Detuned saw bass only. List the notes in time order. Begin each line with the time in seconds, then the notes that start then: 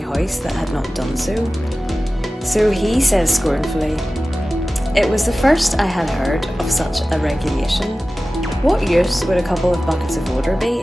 0.15 E1
0.85 E1
1.37 D2
1.72 E1
2.59 E1
2.94 E1
3.64 E1
4.16 D2
4.51 E1
5.03 B1
5.73 E1
6.43 E1
6.95 D2
7.30 E1
8.17 E1
8.52 E1
9.22 E1
9.74 D2
10.09 E1
10.61 E1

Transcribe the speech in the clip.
house that had not done so. So he says scornfully, It was the first I had heard of such a regulation. What use would a couple of buckets of water be